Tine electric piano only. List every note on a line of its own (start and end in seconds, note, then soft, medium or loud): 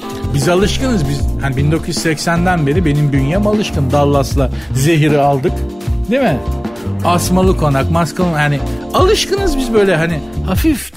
0.02 0.37 A3 medium
0.02 0.37 C4 medium
0.02 0.37 E4 medium
0.02 0.38 G4 loud
0.41 0.70 A3 medium
0.41 0.70 C4 medium
0.41 0.70 E4 medium
0.41 0.70 G4 medium
0.79 2.31 A3 medium
0.79 2.32 C4 medium
0.79 2.32 D4 medium
0.79 2.33 F4 loud
2.35 3.09 A3 medium
2.35 3.10 C4 medium
2.35 3.10 D4 medium
2.35 3.10 F4 loud
3.13 4.28 A3 loud
3.13 4.29 C4 medium
3.13 4.29 D4 medium
3.13 4.30 F4 loud
5.47 6.21 G3 medium
5.47 6.22 A#3 medium
5.47 6.22 D4 medium
5.47 6.22 F4 medium
6.25 6.60 G3 medium
6.25 6.60 A#3 medium
6.25 6.61 D4 medium
6.25 6.61 F4 loud
6.64 6.93 G3 medium
6.64 6.93 A#3 medium
6.64 6.93 D4 medium
6.64 6.94 F4 medium
7.02 8.54 A3 medium
7.02 8.55 C4 medium
7.02 8.55 D4 medium
7.02 8.56 F4 loud
8.59 9.33 A3 medium
8.59 9.33 C4 medium
8.59 9.33 D4 medium
8.59 9.34 F4 medium
9.36 10.52 A3 medium
9.36 10.52 C4 medium
9.36 10.53 D4 medium
9.36 10.53 F4 loud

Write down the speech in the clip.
Biz alışkınız biz hani 1980'den beri benim bünyem alışkın Dallas'la zehiri aldık değil mi? Asmalı konak maskalı yani alışkınız biz böyle hani hafif